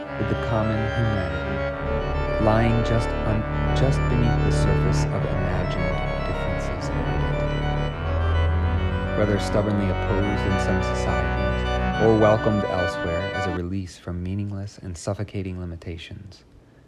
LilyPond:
<<
  \new Staff \with { instrumentName = "Pipe organ" } { \time 3/4 \key d \major \tempo 4 = 106 << { r4. g''16 r4 r16 | r4. fis''16 r4 r16 | \key b \minor r4. fis''16 r4 r16 | r4. fis''16 r4 r16 |
r4. fis''16 r4 b'16 | r4. fis''16 r4 ais'16 | fis''16 b'16 <d'' fis''>16 fis16 d''16 b'16 <d'' fis''>16 fis16 d''16 b'16 <d'' fis''>16 fis16 | fis''16 b'16 <d'' fis''>16 d'16 d''16 b'16 <d'' fis''>16 d'16 d''16 b'16 <d'' fis''>16 d'16 | } \\ { cis16 g16 g'16 ais'16 e''16 g'16 r16 g'16 e''16 ais'16 g16 cis'16 | d,16 a16 fis'16 a'16 d''16 a'16 r16 a'16 d''16 a'16 a16 a,16 | d,16 a16 fis'16 a'16 d''16 a'16 r16 a'16 d''16 a'16 a16 a,16 | cis,16 cis'16 fis'16 ais'16 e''16 cis''16 r16 cis''16 e''16 ais'16 cis'16 cis16 |
d,16 b16 fis'16 b'16 d''16 b'16 r16 b'16 e,16 cis'16 g'16 r16 | fis,16 b16 fis'16 b'16 d''16 b'16 r16 b'16 fis,16 cis'16 fis'16 r16 | b,2. | d16 r2 r8. | } >> }
  \new Staff \with { instrumentName = "Pipe organ" } { \clef bass \time 3/4 \key d \major cis,2. | d,,2. | \key b \minor d,,2. | cis,,2. |
d,,2 e,,4 | fis,,2 fis,,4 | b,,2. | d,16 r2 r8. | }
>>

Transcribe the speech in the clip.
with the common humanity lying just, on, just beneath the surface of imagined differences of identity. Whether stubbornly opposed in some societies or welcomed elsewhere as a release from meaningless and suffocating limitations,